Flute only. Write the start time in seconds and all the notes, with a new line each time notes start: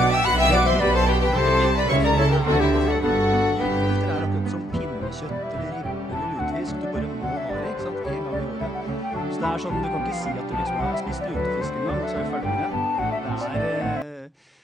Already playing: F#5
0.12 G5
0.25 B5
0.38 G5
0.53 F#5
0.66 E5
0.80 D5
0.94 C5
1.08 B4
1.21 B4
1.36 C5
1.77 D5
1.90 E5
2.04 D5
2.18 C#5
2.31 A#4
2.46 A4
2.60 G4
2.88 A4
3.02 A4
3.60 B4
4.74 B4
5.01 C5
5.29 D5
5.43 E5
5.72 F#5
5.85 G5
6.12 A5
6.39 F#5
6.53 E5
6.81 D5
6.94 D5
7.22 F#5
7.37 E5
7.50 D5
7.64 C5
7.93 B4
8.05 C#5
8.32 D5
8.60 E5
8.74 F#5
9.03 G5
9.16 A5
9.43 B5
9.70 A5
9.84 G5
10.12 F5
10.25 F5
10.52 A5
10.67 G5
10.80 F#5
10.93 E5
11.21 D5
11.34 B4
11.61 C5
11.89 D5
12.03 E5
12.31 F#5
12.43 G5
12.72 A5
12.99 F#5
13.12 E5
13.41 D5
13.54 D5
13.81 F#5
13.96 E5